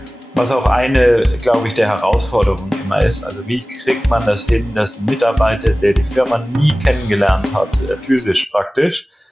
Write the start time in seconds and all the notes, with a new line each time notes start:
0.07 closed hi-hat
0.22 closed hi-hat
0.37 snare
0.51 closed hi-hat
0.65 kick, closed hi-hat
0.80 closed hi-hat
0.95 kick, closed hi-hat
1.25 kick, closed hi-hat
1.40 closed hi-hat
1.54 snare
1.84 open hi-hat
1.99 closed hi-hat
2.13 kick, closed hi-hat
2.29 closed hi-hat
2.42 kick, closed hi-hat
2.58 closed hi-hat
2.72 snare
2.87 closed hi-hat
3.01 kick, closed hi-hat
3.16 closed hi-hat
3.30 closed hi-hat
3.60 closed hi-hat
3.75 closed hi-hat
3.90 snare
4.05 kick
4.19 snare, open hi-hat
4.33 closed hi-hat
4.48 kick, closed hi-hat
4.78 closed hi-hat
4.93 closed hi-hat
5.08 snare
5.22 closed hi-hat
5.37 kick, open hi-hat
5.51 closed hi-hat
5.66 kick, closed hi-hat
5.96 kick, closed hi-hat
6.11 snare, closed hi-hat
6.26 snare
6.55 mid tom
6.70 floor tom
6.85 kick, crash
7.00 closed hi-hat
7.14 closed hi-hat
7.29 kick, closed hi-hat
7.44 snare
7.59 closed hi-hat
7.73 kick, closed hi-hat
7.88 closed hi-hat
8.03 closed hi-hat
8.18 closed hi-hat
8.33 closed hi-hat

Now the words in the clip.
was auch eine, glaube ich, der Herausforderungen immer ist. Also wie kriegt man das hin, dass ein Mitarbeiter, der die Firma nie kennengelernt hat, äh, physisch praktisch,